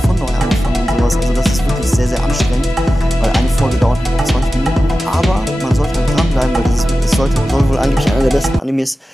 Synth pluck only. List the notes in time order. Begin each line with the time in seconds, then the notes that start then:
0.04 E3
0.41 D3
0.88 E3
0.99 E3
1.12 E3
1.46 E3
1.69 D3
1.93 E3
2.30 D3
2.77 E3
2.87 E3
3.01 E3
3.35 E3
3.58 D3
3.82 E3
4.19 D3
4.66 E3
4.76 E3
4.90 E3
5.24 E3
5.47 D3
5.71 E3
6.08 D3
6.55 E3
6.65 E4
6.79 E3
7.13 E3
7.36 D3
7.60 E3
7.97 D3
8.44 E3
8.55 E4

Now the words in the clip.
von neu angefangen und sowas. Also das ist wirklich sehr, sehr anstrengend, weil eine Folge dauert halt auch 20 Minuten, aber man sollte halt dranbleiben, weil das ist wirklich, es sollte, soll wohl angeblich einer der besten Animes